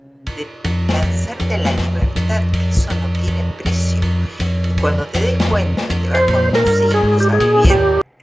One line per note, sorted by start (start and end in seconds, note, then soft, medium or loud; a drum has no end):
0.27 kick soft
0.27 ride soft
0.64 1.25 F2 medium
0.64 kick soft
0.64 hi-hat pedal soft
0.64 ride soft
0.89 snare soft
0.89 ride soft
1.02 kick soft
1.02 ride soft
1.40 2.00 F2 medium
1.40 kick soft
1.40 hi-hat pedal soft
1.40 ride soft
1.65 snare soft
1.65 ride soft
1.77 kick soft
1.77 snare soft
1.77 ride soft
2.02 kick soft
2.15 2.75 F2 medium
2.15 kick soft
2.15 hi-hat pedal soft
2.15 ride soft
2.53 kick soft
2.53 ride soft
2.77 kick soft
2.90 3.50 F2 medium
2.90 kick soft
2.90 hi-hat pedal soft
2.90 ride soft
3.15 ride soft
3.27 kick soft
3.27 ride soft
3.64 4.25 F2 medium
3.64 kick soft
3.64 hi-hat pedal soft
3.64 ride medium
4.02 kick soft
4.02 ride soft
4.39 5.00 F2 medium
4.39 kick soft
4.39 hi-hat pedal soft
4.39 ride soft
4.64 ride soft
4.77 kick soft
4.77 ride soft
5.14 5.75 F2 medium
5.14 kick soft
5.14 hi-hat pedal soft
5.14 ride medium
5.40 snare soft
5.40 ride soft
5.52 kick soft
5.77 snare soft
5.90 6.50 F2 medium
5.90 kick soft
5.90 hi-hat pedal soft
5.90 ride soft
6.14 6.49 C5 medium
6.14 ride soft
6.28 6.64 A#2 medium
6.28 kick soft
6.28 ride soft
6.53 6.92 A#4 medium
6.53 snare soft
6.65 7.01 G2 medium
6.65 kick soft
6.65 hi-hat pedal medium
6.65 ride medium
6.90 7.18 G#4 medium
6.90 ride medium
7.03 7.39 G#2 medium
7.03 kick soft
7.20 7.28 G4 medium
7.33 7.64 G#4 medium
7.40 7.76 A#2 medium
7.40 kick soft
7.40 hi-hat pedal soft
7.40 ride medium
7.65 kick medium
7.65 ride medium
7.70 8.02 G4 medium
7.76 7.99 D#2 medium